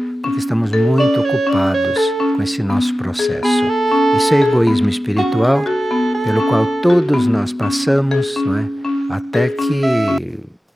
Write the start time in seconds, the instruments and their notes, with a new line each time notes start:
0.24 marimba C#4
0.73 marimba A4
0.98 marimba C#4, soprano saxophone D5
1.24 soprano saxophone C#5
1.47 marimba C#4, soprano saxophone D5
1.74 soprano saxophone C#5
1.96 marimba A4, soprano saxophone A4
2.20 marimba C#4
2.70 marimba B3
3.19 marimba G#4
3.43 marimba B3, soprano saxophone G#4
3.69 soprano saxophone A4
3.92 marimba C#4
4.42 marimba G#4
4.67 marimba B3
5.17 marimba C#4, soprano saxophone F#4
5.55 soprano saxophone G#4
5.66 marimba F#4, soprano saxophone A4
5.91 marimba B3
6.15 soprano saxophone A4
6.40 marimba C#4
6.90 marimba F#4
7.14 marimba B3
7.63 marimba C#4
8.11 marimba G#4
8.36 marimba C#4
8.85 marimba C#4
9.34 marimba G#4
9.59 marimba C#4
9.83 soprano saxophone E5
10.08 marimba C#4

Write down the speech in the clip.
porque estamos muito ocupados com esse nosso processo. Isso é egoísmo espiritual pelo qual todos nós passamos, não é? Até que